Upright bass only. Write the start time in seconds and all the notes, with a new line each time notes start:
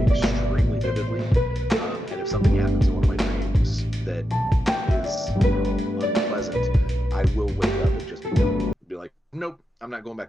Already playing: G1
0.59 A1
1.32 B1
2.31 G#1
2.45 G1
3.55 A1
4.31 B1
5.28 G#1
5.42 G1
6.39 muted upright bass stroke
6.53 B1
7.50 F#1
8.38 G1